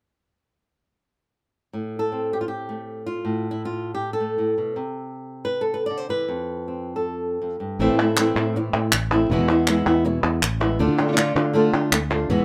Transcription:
1.73 A2
1.99 A4
2.12 C4
2.33 G4
2.41 F4
2.48 G4
2.69 A3
3.06 F4
3.25 A2
3.51 E4
3.65 F4
3.94 G4
4.13 A4
4.20 A3
4.38 A2
4.58 B2
4.76 C3
5.45 B4
5.61 A4
5.74 B4
5.86 D5
5.90 D3
5.97 C5
6.09 E3 B4
6.28 F2
6.68 C4
6.96 A4
7.42 F2
7.60 G2
7.79 A1 E3 A3 C4 E4
7.89 A2
7.99 A3 C4 E4
8.17 E3 A3 C4 E4, muted nylon-string guitar stroke, clap
8.36 A2 A3 C4 E4
8.55 E3 A3 C4 E4, muted nylon-string guitar stroke
8.73 A2 A3 C4 E4
8.92 A1, muted nylon-string guitar stroke, clap
9.13 A3 C4 E4
9.30 E1 B2 E3 G#3 B3 E4
9.39 E2
9.49 G#3 B3 E4
9.67 E3 G#3 B3 E4, muted nylon-string guitar stroke, clap
9.86 E2 G#3 B3 E4
10.05 B2 E3 G#3 B3 E4, muted nylon-string guitar stroke
10.23 E2 G#3 B3 E4
10.42 A1, muted nylon-string guitar stroke, clap
10.60 G#3 B3 E4
10.79 D2 D3 A3 D4 F4, muted nylon-string guitar stroke
10.88 D3
10.98 A3 D4 F4
11.08 D3 A3 D4 F4
11.12 D3 A3 D4 F4
11.17 D3 A3 D4 F4, muted nylon-string guitar stroke, clap
11.36 D3 A3 D4 F4
11.54 D3 A3 D4 F4
11.73 D3 A3 D4 F4
11.92 D2, muted nylon-string guitar stroke, clap
12.10 A3 D4 F4
12.29 E2 B2 E3 G#3 B3 E4, muted nylon-string guitar stroke
12.39 E3

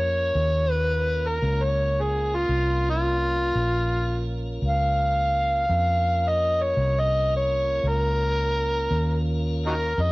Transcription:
Already playing: F2 A#3 C#4 F4 A#4 C#5
0.35 D#2
0.71 B4
1.28 A#4
1.41 C#2 A#3 C#4 F4 A#4
1.65 C#5
2.02 G#4
2.36 F4
2.49 C2
2.90 F4
3.55 A#1
4.62 C#2
4.68 F5
5.68 F2 A#3 C#4 F4 A#4
6.29 D#5
6.63 C#5
6.77 C2
7.00 D#5
7.37 C#5
7.84 C#2
7.89 A#4
8.91 D#2
9.66 D#4 F#4 A#4
9.97 F2 C#4 E4 G4 A#4
10.02 D#5

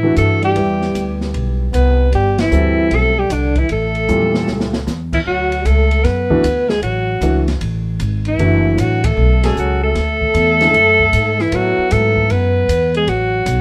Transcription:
Already playing: A2 E3 E4
0.03 E3 A3 D4 F#4
0.16 G2 A3 A4, hi-hat pedal, ride
0.42 G3 G4, ride
0.56 E2 G3 B3 E4 G4, ride
0.82 snare
0.95 D2, hi-hat pedal, ride
1.21 snare
1.34 B1, ride
1.73 C2 B3 B4, hi-hat pedal, ride
2.12 G1 G3 G4, ride
2.38 E3 E4, snare, ride
2.51 D2 G3 C4 F#4 A4, hi-hat pedal
2.91 B1 A3 A4, ride
3.18 G3 G4
3.30 C2 D3 D4, hi-hat pedal, ride
3.55 E3 E4, kick, ride
3.69 A1 A3 A4, ride
3.95 ride
4.08 E2 A#2 G3 C#4 E4, hi-hat pedal, high tom
4.21 high tom
4.34 snare
4.47 C#2, snare
4.60 snare
4.73 snare
4.87 E2, snare, hi-hat pedal
5.12 E3 E4, kick, crash
5.25 D2 F#3 F#4
5.52 ride
5.65 C#2 A3 A4, hi-hat pedal, ride
5.91 ride
6.03 F#2 B3 B4, snare, ride
6.30 E3 A3 D4 F#4, kick
6.43 D2, hi-hat pedal, ride
6.69 G#3 G#4, snare
6.82 A1 F#3 F#4, ride
7.21 C#2 E3 A3 D4 F#4, hi-hat pedal, ride
7.48 snare, ride
7.61 A1, ride
8.00 G#1, hi-hat pedal, ride
8.25 E3 E4, ride
8.39 F#1 E3 A3 D4 F#4, ride
8.78 A1 F#3 F#4, hi-hat pedal, ride
9.04 A3 A4, kick, ride
9.17 B1
9.43 G#3 C#4 F#4 G#4 A4, snare, ride
9.55 C#2 F#3 F#4, hi-hat pedal
9.83 A3 A4
9.95 D2, snare, ride
10.21 kick
10.34 E2, hi-hat pedal, ride
10.61 D3 G#3 C#4 E4, snare, ride
10.74 F#2, ride
10.99 kick
11.13 G#2, hi-hat pedal, ride
11.39 E3 E4, snare
11.52 A2 F#3 B3 E4 F#4 A4, ride
11.78 muted upright bass stroke
11.91 G#2 A3 A4, hi-hat pedal, ride
12.16 kick
12.30 F#2 B3 B4, ride
12.68 E2, hi-hat pedal, ride
12.94 G#3 G#4, ride
13.07 A1 F#3 F#4, ride
13.46 B1, hi-hat pedal, ride

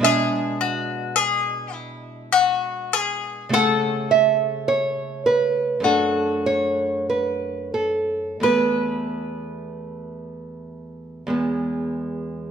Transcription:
0.00 B2 G#3 D4 E5
0.04 G#4
0.61 F#4
1.16 G#4
1.73 E4
2.32 F#4
2.93 G#4
3.49 C#3 A3 C#4
3.53 A4 F#5
4.11 E5
4.68 C#5
5.26 B4
5.80 F#2 A3 D4 F#4
5.85 A4
6.46 C#5
7.10 B4
7.74 A4
8.40 E2 A3 B3 B4
11.27 E2 G#3 B3

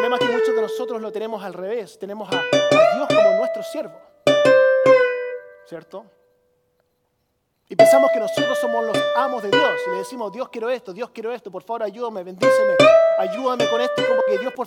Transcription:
Already playing: B4
0.21 A4
2.32 B4
2.53 D5
2.71 F5
3.10 E5
4.27 D5
4.45 C5
4.86 B4
7.79 E5
8.37 D5
8.94 D5
9.53 B4
12.42 C5
12.80 E5
13.39 D5
13.60 D5
13.98 C5
14.37 B4

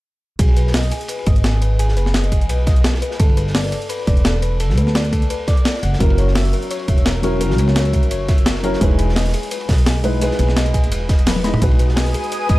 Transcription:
0.39 B1 G#4, kick, closed hi-hat, ride
0.48 ride
0.57 B4, closed hi-hat, ride
0.67 snare
0.74 D#5, snare, closed hi-hat, open hi-hat
0.83 snare, closed hi-hat
0.91 G#4, closed hi-hat, ride
1.01 closed hi-hat
1.08 B4, closed hi-hat, ride
1.19 ride
1.26 G#1 D#5, kick, closed hi-hat, ride
1.36 closed hi-hat
1.44 G#4, snare, closed hi-hat, ride
1.62 B4, closed hi-hat, ride
1.79 G#4, closed hi-hat, ride
1.88 snare
1.97 F#1 B4, closed hi-hat, ride
2.06 snare
2.14 D#5, snare, closed hi-hat, ride
2.24 closed hi-hat
2.32 G#4, kick, closed hi-hat, ride
2.41 closed hi-hat
2.49 B1 B4, closed hi-hat, ride
2.67 D#5, kick, snare, closed hi-hat, ride
2.76 closed hi-hat
2.84 G#4, snare, closed hi-hat, ride
2.94 snare
3.02 B4, closed hi-hat, ride
3.11 snare
3.20 G1 A4, kick, closed hi-hat, ride
3.29 ride
3.37 B4, closed hi-hat, ride
3.47 snare
3.55 D5, snare, closed hi-hat, open hi-hat
3.64 snare, closed hi-hat
3.72 A4, closed hi-hat, ride
3.82 closed hi-hat
3.89 B4, closed hi-hat, ride
3.99 ride
4.07 E1 D5, kick, closed hi-hat, ride
4.17 closed hi-hat
4.25 A4, snare, closed hi-hat, ride
4.42 B4, closed hi-hat, ride
4.60 A4, closed hi-hat, ride
4.70 snare
4.77 D2 B4, closed hi-hat, ride
4.87 snare
4.95 D5, snare, closed hi-hat, ride
5.05 closed hi-hat
5.13 A4, kick, closed hi-hat, ride
5.22 closed hi-hat
5.30 B4, closed hi-hat, ride
5.47 D5, kick, snare, closed hi-hat, ride
5.57 closed hi-hat
5.65 D5, snare, closed hi-hat, ride
5.75 snare
5.83 F#1 F#5, closed hi-hat, ride
5.93 snare
5.99 F#1 F#3 C#4 E4 A#4, kick, closed hi-hat, ride
6.10 ride
6.18 C#5, closed hi-hat, ride
6.27 snare
6.35 E5, snare, closed hi-hat, open hi-hat
6.45 snare, closed hi-hat
6.53 A#4, closed hi-hat, ride
6.63 closed hi-hat
6.71 C#5, closed hi-hat, ride
6.79 ride
6.88 E1 E5, kick, closed hi-hat, ride
6.98 closed hi-hat
7.06 A#4, snare, closed hi-hat, ride
7.22 F#3 C#4 E4 A#4 C#5, closed hi-hat, ride
7.39 F#3 C#4 E4 A#4, closed hi-hat, ride
7.50 snare
7.58 C#2 C#5, closed hi-hat, ride
7.68 snare
7.76 E5, snare, closed hi-hat, ride
7.85 closed hi-hat
7.93 A#4, kick, closed hi-hat, ride
8.03 closed hi-hat
8.11 F#1 C#5, closed hi-hat, ride
8.28 E5, kick, snare, closed hi-hat, ride
8.38 closed hi-hat
8.46 A#4, snare, closed hi-hat, ride
8.55 snare
8.63 F#3 C#4 E4 A#4 C#5, closed hi-hat, ride
8.73 snare
8.79 E1 G#3 D#4 E4 G#4 B4, kick, closed hi-hat, ride
8.91 ride
8.99 B4, closed hi-hat, ride
9.09 snare
9.16 D#5, snare, closed hi-hat, open hi-hat
9.26 snare, closed hi-hat
9.34 G#4, closed hi-hat, ride
9.43 closed hi-hat
9.51 B4, closed hi-hat, ride
9.61 ride
9.69 B1 D#5, kick, snare, closed hi-hat, open hi-hat
9.78 closed hi-hat
9.86 G#4, snare, closed hi-hat, open hi-hat
10.03 G#3 D#4 E4 B4, closed hi-hat, ride
10.20 G#3 D#4 E4 G#4 B4, closed hi-hat, ride
10.31 snare
10.39 B1 B4, closed hi-hat, ride
10.49 snare
10.57 D#5, snare, closed hi-hat, ride
10.66 closed hi-hat
10.74 G#4, kick, closed hi-hat, ride
10.84 closed hi-hat
10.92 E1 B4, closed hi-hat, ride
11.09 D#5, kick, snare, closed hi-hat, ride
11.19 closed hi-hat
11.26 B4, snare, closed hi-hat, open hi-hat, high tom
11.36 snare, high tom
11.44 G#3 D#4 E4 D#5 B5, snare, closed hi-hat
11.54 mid tom
11.60 B1 G#3 D#4 F#4 G#4 B4 G#5 D#6, kick, closed hi-hat, ride
11.71 ride
11.79 B4, closed hi-hat, ride
11.88 snare
11.97 D#5, snare, closed hi-hat, open hi-hat
12.06 snare, closed hi-hat
12.14 G#4, closed hi-hat, ride
12.24 closed hi-hat
12.32 B4, closed hi-hat, ride
12.41 ride
12.49 G#1 D#5, kick, closed hi-hat, ride

